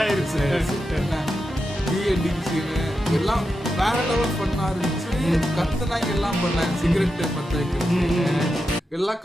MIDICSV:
0, 0, Header, 1, 5, 480
1, 0, Start_track
1, 0, Tempo, 296296
1, 633, Time_signature, 4, 2, 24, 8
1, 14251, End_track
2, 0, Start_track
2, 0, Title_t, "Lead electric guitar"
2, 0, Program_c, 0, 29
2, 98, Note_on_c, 0, 63, 90
2, 126, Note_on_c, 0, 75, 65
2, 402, Note_off_c, 0, 63, 0
2, 422, Note_on_c, 0, 63, 84
2, 453, Note_off_c, 0, 75, 0
2, 473, Note_on_c, 0, 75, 72
2, 927, Note_on_c, 0, 65, 93
2, 937, Note_off_c, 0, 75, 0
2, 955, Note_on_c, 0, 53, 75
2, 963, Note_off_c, 0, 63, 0
2, 1291, Note_off_c, 0, 65, 0
2, 1298, Note_on_c, 0, 67, 98
2, 1307, Note_off_c, 0, 53, 0
2, 1327, Note_on_c, 0, 55, 73
2, 1526, Note_off_c, 0, 67, 0
2, 1533, Note_on_c, 0, 65, 93
2, 1562, Note_off_c, 0, 55, 0
2, 1577, Note_on_c, 0, 53, 74
2, 1779, Note_off_c, 0, 65, 0
2, 1779, Note_on_c, 0, 63, 94
2, 1807, Note_off_c, 0, 53, 0
2, 1809, Note_on_c, 0, 75, 73
2, 2003, Note_off_c, 0, 63, 0
2, 2023, Note_on_c, 0, 63, 92
2, 2043, Note_off_c, 0, 75, 0
2, 2074, Note_on_c, 0, 75, 71
2, 2400, Note_on_c, 0, 60, 84
2, 2408, Note_off_c, 0, 75, 0
2, 2419, Note_off_c, 0, 63, 0
2, 2442, Note_on_c, 0, 72, 67
2, 2516, Note_on_c, 0, 63, 103
2, 2540, Note_off_c, 0, 60, 0
2, 2549, Note_off_c, 0, 72, 0
2, 2564, Note_on_c, 0, 75, 82
2, 2845, Note_off_c, 0, 63, 0
2, 2852, Note_on_c, 0, 67, 96
2, 2893, Note_off_c, 0, 75, 0
2, 2897, Note_on_c, 0, 55, 74
2, 3214, Note_off_c, 0, 67, 0
2, 3234, Note_on_c, 0, 67, 101
2, 3239, Note_off_c, 0, 55, 0
2, 3257, Note_on_c, 0, 55, 76
2, 3445, Note_off_c, 0, 67, 0
2, 3451, Note_on_c, 0, 63, 97
2, 3487, Note_off_c, 0, 55, 0
2, 3511, Note_on_c, 0, 75, 76
2, 3696, Note_off_c, 0, 63, 0
2, 3696, Note_on_c, 0, 65, 101
2, 3733, Note_on_c, 0, 53, 75
2, 3735, Note_off_c, 0, 75, 0
2, 3917, Note_off_c, 0, 65, 0
2, 3917, Note_on_c, 0, 67, 102
2, 3960, Note_off_c, 0, 53, 0
2, 3967, Note_on_c, 0, 55, 78
2, 4291, Note_off_c, 0, 67, 0
2, 4311, Note_on_c, 0, 67, 101
2, 4314, Note_off_c, 0, 55, 0
2, 4355, Note_on_c, 0, 55, 76
2, 4784, Note_off_c, 0, 67, 0
2, 4791, Note_on_c, 0, 68, 106
2, 4801, Note_off_c, 0, 55, 0
2, 4826, Note_on_c, 0, 56, 83
2, 5135, Note_on_c, 0, 70, 103
2, 5161, Note_off_c, 0, 56, 0
2, 5167, Note_on_c, 0, 58, 77
2, 5184, Note_off_c, 0, 68, 0
2, 5386, Note_off_c, 0, 70, 0
2, 5402, Note_on_c, 0, 68, 100
2, 5403, Note_off_c, 0, 58, 0
2, 5420, Note_on_c, 0, 56, 79
2, 5614, Note_off_c, 0, 68, 0
2, 5620, Note_on_c, 0, 67, 96
2, 5650, Note_off_c, 0, 56, 0
2, 5662, Note_on_c, 0, 55, 80
2, 5862, Note_on_c, 0, 63, 98
2, 5890, Note_off_c, 0, 55, 0
2, 5895, Note_off_c, 0, 67, 0
2, 5900, Note_on_c, 0, 75, 76
2, 6216, Note_on_c, 0, 58, 79
2, 6241, Note_off_c, 0, 75, 0
2, 6247, Note_on_c, 0, 70, 67
2, 6260, Note_off_c, 0, 63, 0
2, 6342, Note_off_c, 0, 58, 0
2, 6342, Note_on_c, 0, 60, 103
2, 6365, Note_on_c, 0, 72, 79
2, 6371, Note_off_c, 0, 70, 0
2, 6697, Note_on_c, 0, 63, 100
2, 6705, Note_off_c, 0, 72, 0
2, 6711, Note_on_c, 0, 75, 76
2, 6740, Note_off_c, 0, 60, 0
2, 7032, Note_off_c, 0, 63, 0
2, 7052, Note_on_c, 0, 63, 89
2, 7055, Note_off_c, 0, 75, 0
2, 7075, Note_on_c, 0, 75, 66
2, 7304, Note_off_c, 0, 63, 0
2, 7317, Note_off_c, 0, 75, 0
2, 7784, Note_on_c, 0, 63, 107
2, 7793, Note_on_c, 0, 75, 74
2, 8145, Note_off_c, 0, 75, 0
2, 8164, Note_on_c, 0, 58, 88
2, 8182, Note_off_c, 0, 63, 0
2, 8203, Note_on_c, 0, 70, 65
2, 8225, Note_off_c, 0, 58, 0
2, 8255, Note_off_c, 0, 70, 0
2, 8283, Note_on_c, 0, 60, 102
2, 8299, Note_on_c, 0, 72, 79
2, 8613, Note_on_c, 0, 63, 104
2, 8636, Note_off_c, 0, 72, 0
2, 8643, Note_on_c, 0, 75, 83
2, 8671, Note_off_c, 0, 60, 0
2, 8969, Note_off_c, 0, 63, 0
2, 8988, Note_on_c, 0, 63, 85
2, 8993, Note_off_c, 0, 75, 0
2, 9013, Note_on_c, 0, 75, 68
2, 9234, Note_off_c, 0, 63, 0
2, 9247, Note_off_c, 0, 75, 0
2, 9739, Note_on_c, 0, 74, 69
2, 9766, Note_on_c, 0, 62, 89
2, 10082, Note_off_c, 0, 74, 0
2, 10096, Note_off_c, 0, 62, 0
2, 10121, Note_on_c, 0, 58, 83
2, 10128, Note_on_c, 0, 70, 64
2, 10569, Note_off_c, 0, 70, 0
2, 10572, Note_off_c, 0, 58, 0
2, 10579, Note_on_c, 0, 60, 101
2, 10583, Note_on_c, 0, 72, 60
2, 10921, Note_off_c, 0, 72, 0
2, 10927, Note_on_c, 0, 62, 106
2, 10936, Note_on_c, 0, 74, 81
2, 10960, Note_off_c, 0, 60, 0
2, 11392, Note_off_c, 0, 74, 0
2, 11408, Note_off_c, 0, 62, 0
2, 11424, Note_on_c, 0, 62, 105
2, 11432, Note_on_c, 0, 74, 65
2, 11634, Note_off_c, 0, 62, 0
2, 11635, Note_off_c, 0, 74, 0
2, 11650, Note_on_c, 0, 62, 107
2, 11657, Note_on_c, 0, 74, 63
2, 11887, Note_off_c, 0, 74, 0
2, 11901, Note_on_c, 0, 65, 109
2, 11912, Note_off_c, 0, 62, 0
2, 11923, Note_on_c, 0, 53, 82
2, 13532, Note_off_c, 0, 53, 0
2, 13572, Note_on_c, 0, 62, 79
2, 13597, Note_on_c, 0, 74, 63
2, 13637, Note_off_c, 0, 65, 0
2, 13916, Note_off_c, 0, 62, 0
2, 13929, Note_off_c, 0, 74, 0
2, 14079, Note_on_c, 0, 62, 83
2, 14090, Note_on_c, 0, 74, 102
2, 14160, Note_off_c, 0, 62, 0
2, 14171, Note_off_c, 0, 74, 0
2, 14251, End_track
3, 0, Start_track
3, 0, Title_t, "Overdriven electric guitar"
3, 0, Program_c, 1, 29
3, 136, Note_on_c, 1, 36, 78
3, 141, Note_on_c, 1, 43, 85
3, 360, Note_off_c, 1, 36, 0
3, 363, Note_off_c, 1, 43, 0
3, 608, Note_on_c, 1, 36, 79
3, 613, Note_on_c, 1, 43, 88
3, 836, Note_off_c, 1, 36, 0
3, 839, Note_off_c, 1, 43, 0
3, 1095, Note_on_c, 1, 36, 80
3, 1101, Note_on_c, 1, 43, 86
3, 1319, Note_off_c, 1, 36, 0
3, 1323, Note_off_c, 1, 43, 0
3, 1575, Note_on_c, 1, 36, 71
3, 1582, Note_on_c, 1, 43, 90
3, 1799, Note_off_c, 1, 36, 0
3, 1803, Note_off_c, 1, 43, 0
3, 2061, Note_on_c, 1, 36, 78
3, 2076, Note_on_c, 1, 43, 94
3, 2282, Note_off_c, 1, 36, 0
3, 2290, Note_off_c, 1, 43, 0
3, 2536, Note_on_c, 1, 36, 79
3, 2542, Note_on_c, 1, 43, 82
3, 2760, Note_off_c, 1, 36, 0
3, 2763, Note_off_c, 1, 43, 0
3, 3013, Note_on_c, 1, 36, 73
3, 3020, Note_on_c, 1, 43, 90
3, 3239, Note_off_c, 1, 36, 0
3, 3242, Note_off_c, 1, 43, 0
3, 3495, Note_on_c, 1, 36, 81
3, 3504, Note_on_c, 1, 43, 88
3, 3720, Note_off_c, 1, 36, 0
3, 3724, Note_off_c, 1, 43, 0
3, 3987, Note_on_c, 1, 36, 78
3, 4000, Note_on_c, 1, 43, 90
3, 4206, Note_off_c, 1, 36, 0
3, 4212, Note_off_c, 1, 43, 0
3, 4467, Note_on_c, 1, 36, 73
3, 4477, Note_on_c, 1, 43, 82
3, 4686, Note_off_c, 1, 36, 0
3, 4691, Note_off_c, 1, 43, 0
3, 4954, Note_on_c, 1, 36, 76
3, 4957, Note_on_c, 1, 43, 89
3, 5170, Note_off_c, 1, 36, 0
3, 5171, Note_off_c, 1, 43, 0
3, 5435, Note_on_c, 1, 43, 83
3, 5436, Note_on_c, 1, 36, 77
3, 5651, Note_off_c, 1, 36, 0
3, 5651, Note_off_c, 1, 43, 0
3, 5915, Note_on_c, 1, 36, 77
3, 5925, Note_on_c, 1, 43, 96
3, 6130, Note_off_c, 1, 36, 0
3, 6136, Note_off_c, 1, 43, 0
3, 6383, Note_on_c, 1, 44, 89
3, 6399, Note_on_c, 1, 51, 100
3, 6411, Note_on_c, 1, 56, 102
3, 6855, Note_off_c, 1, 44, 0
3, 6858, Note_off_c, 1, 51, 0
3, 6869, Note_off_c, 1, 56, 0
3, 6871, Note_on_c, 1, 44, 77
3, 6878, Note_on_c, 1, 51, 78
3, 7089, Note_off_c, 1, 44, 0
3, 7092, Note_off_c, 1, 51, 0
3, 7344, Note_on_c, 1, 44, 82
3, 7354, Note_on_c, 1, 51, 88
3, 7566, Note_off_c, 1, 44, 0
3, 7571, Note_off_c, 1, 51, 0
3, 7823, Note_on_c, 1, 44, 84
3, 7828, Note_on_c, 1, 51, 85
3, 8045, Note_off_c, 1, 44, 0
3, 8048, Note_off_c, 1, 51, 0
3, 8292, Note_on_c, 1, 44, 76
3, 8296, Note_on_c, 1, 51, 84
3, 8520, Note_off_c, 1, 44, 0
3, 8522, Note_off_c, 1, 51, 0
3, 8789, Note_on_c, 1, 44, 75
3, 8792, Note_on_c, 1, 51, 79
3, 9009, Note_off_c, 1, 44, 0
3, 9010, Note_off_c, 1, 51, 0
3, 9281, Note_on_c, 1, 44, 83
3, 9281, Note_on_c, 1, 51, 88
3, 9495, Note_off_c, 1, 44, 0
3, 9495, Note_off_c, 1, 51, 0
3, 9765, Note_on_c, 1, 44, 77
3, 9770, Note_on_c, 1, 51, 85
3, 9977, Note_off_c, 1, 44, 0
3, 9979, Note_off_c, 1, 51, 0
3, 10239, Note_on_c, 1, 46, 84
3, 10252, Note_on_c, 1, 53, 103
3, 10262, Note_on_c, 1, 58, 105
3, 10703, Note_off_c, 1, 46, 0
3, 10710, Note_off_c, 1, 53, 0
3, 10715, Note_off_c, 1, 58, 0
3, 10730, Note_on_c, 1, 46, 77
3, 10730, Note_on_c, 1, 53, 86
3, 10939, Note_off_c, 1, 46, 0
3, 10939, Note_off_c, 1, 53, 0
3, 11199, Note_on_c, 1, 53, 94
3, 11201, Note_on_c, 1, 46, 81
3, 11414, Note_off_c, 1, 53, 0
3, 11415, Note_off_c, 1, 46, 0
3, 11689, Note_on_c, 1, 46, 79
3, 11699, Note_on_c, 1, 53, 91
3, 11898, Note_off_c, 1, 46, 0
3, 11903, Note_off_c, 1, 53, 0
3, 12165, Note_on_c, 1, 46, 81
3, 12171, Note_on_c, 1, 53, 96
3, 12376, Note_off_c, 1, 46, 0
3, 12379, Note_off_c, 1, 53, 0
3, 12634, Note_on_c, 1, 46, 74
3, 12636, Note_on_c, 1, 53, 88
3, 12850, Note_off_c, 1, 46, 0
3, 12851, Note_off_c, 1, 53, 0
3, 13120, Note_on_c, 1, 46, 76
3, 13123, Note_on_c, 1, 53, 89
3, 13333, Note_off_c, 1, 46, 0
3, 13334, Note_off_c, 1, 53, 0
3, 13592, Note_on_c, 1, 46, 77
3, 13595, Note_on_c, 1, 53, 94
3, 13808, Note_off_c, 1, 46, 0
3, 13810, Note_off_c, 1, 53, 0
3, 14066, Note_on_c, 1, 46, 102
3, 14078, Note_on_c, 1, 53, 114
3, 14086, Note_on_c, 1, 58, 109
3, 14251, Note_off_c, 1, 46, 0
3, 14251, Note_off_c, 1, 53, 0
3, 14251, Note_off_c, 1, 58, 0
3, 14251, End_track
4, 0, Start_track
4, 0, Title_t, "Picked electric bass"
4, 0, Program_c, 2, 34
4, 127, Note_on_c, 2, 31, 88
4, 325, Note_off_c, 2, 31, 0
4, 347, Note_on_c, 2, 36, 92
4, 553, Note_off_c, 2, 36, 0
4, 628, Note_on_c, 2, 24, 92
4, 817, Note_off_c, 2, 24, 0
4, 829, Note_on_c, 2, 31, 91
4, 1034, Note_off_c, 2, 31, 0
4, 1069, Note_on_c, 2, 24, 92
4, 1461, Note_off_c, 2, 24, 0
4, 1581, Note_on_c, 2, 24, 91
4, 1773, Note_off_c, 2, 24, 0
4, 1805, Note_on_c, 2, 24, 95
4, 2003, Note_off_c, 2, 24, 0
4, 2044, Note_on_c, 2, 34, 91
4, 2243, Note_off_c, 2, 34, 0
4, 2289, Note_on_c, 2, 24, 90
4, 2486, Note_off_c, 2, 24, 0
4, 2535, Note_on_c, 2, 24, 90
4, 2730, Note_off_c, 2, 24, 0
4, 2770, Note_on_c, 2, 31, 87
4, 2966, Note_off_c, 2, 31, 0
4, 3011, Note_on_c, 2, 24, 90
4, 3207, Note_off_c, 2, 24, 0
4, 3258, Note_on_c, 2, 24, 88
4, 3452, Note_off_c, 2, 24, 0
4, 3500, Note_on_c, 2, 24, 94
4, 3880, Note_off_c, 2, 24, 0
4, 3992, Note_on_c, 2, 31, 87
4, 4180, Note_off_c, 2, 31, 0
4, 4251, Note_on_c, 2, 36, 90
4, 4432, Note_off_c, 2, 36, 0
4, 4460, Note_on_c, 2, 24, 98
4, 4652, Note_off_c, 2, 24, 0
4, 4689, Note_on_c, 2, 31, 88
4, 4886, Note_off_c, 2, 31, 0
4, 4938, Note_on_c, 2, 24, 95
4, 5320, Note_off_c, 2, 24, 0
4, 5426, Note_on_c, 2, 24, 92
4, 5617, Note_off_c, 2, 24, 0
4, 5671, Note_on_c, 2, 24, 88
4, 5860, Note_off_c, 2, 24, 0
4, 5889, Note_on_c, 2, 31, 86
4, 6086, Note_off_c, 2, 31, 0
4, 6145, Note_on_c, 2, 32, 90
4, 6336, Note_off_c, 2, 32, 0
4, 6378, Note_on_c, 2, 32, 95
4, 6573, Note_off_c, 2, 32, 0
4, 6628, Note_on_c, 2, 39, 90
4, 6818, Note_off_c, 2, 39, 0
4, 6869, Note_on_c, 2, 32, 91
4, 7059, Note_off_c, 2, 32, 0
4, 7097, Note_on_c, 2, 32, 88
4, 7292, Note_off_c, 2, 32, 0
4, 7340, Note_on_c, 2, 32, 89
4, 7721, Note_off_c, 2, 32, 0
4, 7845, Note_on_c, 2, 27, 84
4, 8029, Note_off_c, 2, 27, 0
4, 8050, Note_on_c, 2, 44, 87
4, 8248, Note_off_c, 2, 44, 0
4, 8294, Note_on_c, 2, 32, 96
4, 8490, Note_off_c, 2, 32, 0
4, 8529, Note_on_c, 2, 39, 91
4, 8727, Note_off_c, 2, 39, 0
4, 8762, Note_on_c, 2, 32, 92
4, 9151, Note_off_c, 2, 32, 0
4, 9268, Note_on_c, 2, 32, 95
4, 9459, Note_off_c, 2, 32, 0
4, 9508, Note_on_c, 2, 32, 88
4, 9699, Note_off_c, 2, 32, 0
4, 9757, Note_on_c, 2, 41, 90
4, 9945, Note_off_c, 2, 41, 0
4, 9996, Note_on_c, 2, 34, 90
4, 10184, Note_off_c, 2, 34, 0
4, 10236, Note_on_c, 2, 34, 96
4, 10424, Note_off_c, 2, 34, 0
4, 10489, Note_on_c, 2, 41, 90
4, 10671, Note_off_c, 2, 41, 0
4, 10716, Note_on_c, 2, 34, 95
4, 10904, Note_off_c, 2, 34, 0
4, 10942, Note_on_c, 2, 34, 91
4, 11135, Note_off_c, 2, 34, 0
4, 11202, Note_on_c, 2, 34, 92
4, 11575, Note_off_c, 2, 34, 0
4, 11666, Note_on_c, 2, 29, 91
4, 11857, Note_off_c, 2, 29, 0
4, 11931, Note_on_c, 2, 46, 93
4, 12113, Note_off_c, 2, 46, 0
4, 12152, Note_on_c, 2, 34, 98
4, 12341, Note_off_c, 2, 34, 0
4, 12403, Note_on_c, 2, 41, 91
4, 12588, Note_off_c, 2, 41, 0
4, 12638, Note_on_c, 2, 34, 89
4, 13012, Note_off_c, 2, 34, 0
4, 13101, Note_on_c, 2, 34, 92
4, 13293, Note_off_c, 2, 34, 0
4, 13337, Note_on_c, 2, 34, 91
4, 13531, Note_off_c, 2, 34, 0
4, 13573, Note_on_c, 2, 44, 89
4, 13768, Note_off_c, 2, 44, 0
4, 13797, Note_on_c, 2, 34, 86
4, 13998, Note_off_c, 2, 34, 0
4, 14072, Note_on_c, 2, 34, 98
4, 14251, Note_off_c, 2, 34, 0
4, 14251, End_track
5, 0, Start_track
5, 0, Title_t, "Drums"
5, 138, Note_on_c, 9, 46, 60
5, 157, Note_on_c, 9, 38, 109
5, 300, Note_off_c, 9, 46, 0
5, 319, Note_off_c, 9, 38, 0
5, 622, Note_on_c, 9, 36, 114
5, 629, Note_on_c, 9, 46, 52
5, 784, Note_off_c, 9, 36, 0
5, 791, Note_off_c, 9, 46, 0
5, 979, Note_on_c, 9, 36, 89
5, 1100, Note_on_c, 9, 46, 61
5, 1120, Note_on_c, 9, 38, 113
5, 1141, Note_off_c, 9, 36, 0
5, 1262, Note_off_c, 9, 46, 0
5, 1282, Note_off_c, 9, 38, 0
5, 1458, Note_on_c, 9, 36, 86
5, 1580, Note_off_c, 9, 36, 0
5, 1580, Note_on_c, 9, 36, 101
5, 1591, Note_on_c, 9, 46, 56
5, 1742, Note_off_c, 9, 36, 0
5, 1753, Note_off_c, 9, 46, 0
5, 1818, Note_on_c, 9, 36, 85
5, 1980, Note_off_c, 9, 36, 0
5, 2057, Note_on_c, 9, 46, 58
5, 2077, Note_on_c, 9, 38, 106
5, 2219, Note_off_c, 9, 46, 0
5, 2239, Note_off_c, 9, 38, 0
5, 2542, Note_on_c, 9, 36, 106
5, 2543, Note_on_c, 9, 49, 97
5, 2704, Note_off_c, 9, 36, 0
5, 2705, Note_off_c, 9, 49, 0
5, 2906, Note_on_c, 9, 36, 90
5, 3017, Note_on_c, 9, 46, 62
5, 3037, Note_on_c, 9, 38, 112
5, 3068, Note_off_c, 9, 36, 0
5, 3179, Note_off_c, 9, 46, 0
5, 3199, Note_off_c, 9, 38, 0
5, 3386, Note_on_c, 9, 36, 88
5, 3496, Note_on_c, 9, 46, 62
5, 3505, Note_off_c, 9, 36, 0
5, 3505, Note_on_c, 9, 36, 99
5, 3658, Note_off_c, 9, 46, 0
5, 3667, Note_off_c, 9, 36, 0
5, 3743, Note_on_c, 9, 36, 84
5, 3905, Note_off_c, 9, 36, 0
5, 3973, Note_on_c, 9, 46, 62
5, 3992, Note_on_c, 9, 38, 107
5, 4135, Note_off_c, 9, 46, 0
5, 4154, Note_off_c, 9, 38, 0
5, 4463, Note_on_c, 9, 46, 57
5, 4468, Note_on_c, 9, 36, 110
5, 4625, Note_off_c, 9, 46, 0
5, 4630, Note_off_c, 9, 36, 0
5, 4829, Note_on_c, 9, 36, 87
5, 4943, Note_on_c, 9, 46, 58
5, 4963, Note_on_c, 9, 38, 115
5, 4991, Note_off_c, 9, 36, 0
5, 5105, Note_off_c, 9, 46, 0
5, 5125, Note_off_c, 9, 38, 0
5, 5314, Note_on_c, 9, 36, 85
5, 5424, Note_on_c, 9, 46, 56
5, 5433, Note_off_c, 9, 36, 0
5, 5433, Note_on_c, 9, 36, 94
5, 5586, Note_off_c, 9, 46, 0
5, 5595, Note_off_c, 9, 36, 0
5, 5671, Note_on_c, 9, 36, 87
5, 5833, Note_off_c, 9, 36, 0
5, 5904, Note_on_c, 9, 46, 56
5, 5924, Note_on_c, 9, 38, 110
5, 6066, Note_off_c, 9, 46, 0
5, 6086, Note_off_c, 9, 38, 0
5, 6147, Note_on_c, 9, 36, 116
5, 6309, Note_off_c, 9, 36, 0
5, 6381, Note_on_c, 9, 49, 91
5, 6543, Note_off_c, 9, 49, 0
5, 6746, Note_on_c, 9, 36, 85
5, 6851, Note_on_c, 9, 46, 64
5, 6870, Note_on_c, 9, 38, 113
5, 6908, Note_off_c, 9, 36, 0
5, 7013, Note_off_c, 9, 46, 0
5, 7032, Note_off_c, 9, 38, 0
5, 7225, Note_on_c, 9, 36, 85
5, 7342, Note_off_c, 9, 36, 0
5, 7342, Note_on_c, 9, 36, 97
5, 7346, Note_on_c, 9, 46, 61
5, 7504, Note_off_c, 9, 36, 0
5, 7508, Note_off_c, 9, 46, 0
5, 7582, Note_on_c, 9, 36, 87
5, 7744, Note_off_c, 9, 36, 0
5, 7819, Note_on_c, 9, 46, 64
5, 7839, Note_on_c, 9, 38, 118
5, 7981, Note_off_c, 9, 46, 0
5, 8001, Note_off_c, 9, 38, 0
5, 8302, Note_on_c, 9, 36, 104
5, 8303, Note_on_c, 9, 46, 57
5, 8464, Note_off_c, 9, 36, 0
5, 8465, Note_off_c, 9, 46, 0
5, 8661, Note_on_c, 9, 36, 88
5, 8778, Note_on_c, 9, 46, 61
5, 8797, Note_on_c, 9, 38, 117
5, 8823, Note_off_c, 9, 36, 0
5, 8940, Note_off_c, 9, 46, 0
5, 8959, Note_off_c, 9, 38, 0
5, 9145, Note_on_c, 9, 36, 86
5, 9260, Note_on_c, 9, 46, 60
5, 9267, Note_off_c, 9, 36, 0
5, 9267, Note_on_c, 9, 36, 99
5, 9422, Note_off_c, 9, 46, 0
5, 9429, Note_off_c, 9, 36, 0
5, 9510, Note_on_c, 9, 36, 87
5, 9672, Note_off_c, 9, 36, 0
5, 9742, Note_on_c, 9, 46, 55
5, 9761, Note_on_c, 9, 38, 110
5, 9904, Note_off_c, 9, 46, 0
5, 9923, Note_off_c, 9, 38, 0
5, 9996, Note_on_c, 9, 36, 111
5, 10158, Note_off_c, 9, 36, 0
5, 10251, Note_on_c, 9, 57, 92
5, 10413, Note_off_c, 9, 57, 0
5, 10600, Note_on_c, 9, 36, 89
5, 10711, Note_on_c, 9, 46, 60
5, 10731, Note_on_c, 9, 38, 111
5, 10762, Note_off_c, 9, 36, 0
5, 10873, Note_off_c, 9, 46, 0
5, 10893, Note_off_c, 9, 38, 0
5, 11082, Note_on_c, 9, 36, 84
5, 11206, Note_off_c, 9, 36, 0
5, 11206, Note_on_c, 9, 36, 97
5, 11209, Note_on_c, 9, 46, 62
5, 11368, Note_off_c, 9, 36, 0
5, 11371, Note_off_c, 9, 46, 0
5, 11445, Note_on_c, 9, 36, 86
5, 11607, Note_off_c, 9, 36, 0
5, 11704, Note_on_c, 9, 46, 66
5, 11723, Note_on_c, 9, 38, 112
5, 11866, Note_off_c, 9, 46, 0
5, 11885, Note_off_c, 9, 38, 0
5, 12152, Note_on_c, 9, 46, 63
5, 12158, Note_on_c, 9, 36, 104
5, 12314, Note_off_c, 9, 46, 0
5, 12320, Note_off_c, 9, 36, 0
5, 12515, Note_on_c, 9, 36, 90
5, 12632, Note_on_c, 9, 46, 64
5, 12652, Note_on_c, 9, 38, 113
5, 12677, Note_off_c, 9, 36, 0
5, 12794, Note_off_c, 9, 46, 0
5, 12814, Note_off_c, 9, 38, 0
5, 12990, Note_on_c, 9, 36, 84
5, 13107, Note_off_c, 9, 36, 0
5, 13107, Note_on_c, 9, 36, 100
5, 13115, Note_on_c, 9, 38, 63
5, 13269, Note_off_c, 9, 36, 0
5, 13277, Note_off_c, 9, 38, 0
5, 13368, Note_on_c, 9, 38, 64
5, 13530, Note_off_c, 9, 38, 0
5, 13611, Note_on_c, 9, 38, 92
5, 13773, Note_off_c, 9, 38, 0
5, 13848, Note_on_c, 9, 38, 94
5, 14010, Note_off_c, 9, 38, 0
5, 14066, Note_on_c, 9, 36, 117
5, 14067, Note_on_c, 9, 49, 120
5, 14228, Note_off_c, 9, 36, 0
5, 14229, Note_off_c, 9, 49, 0
5, 14251, End_track
0, 0, End_of_file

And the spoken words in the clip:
ஆயிருச்சு. என்ன? பி எட்டிங் சீனு எல்லாம் வேற லெவல் ஃபன்னா இருந்துச்சு. கத்துனாங்க எல்லாம் பண்ணாங்க. சிகரெட் பத்த வைக்கிற சீனு எல்லாம்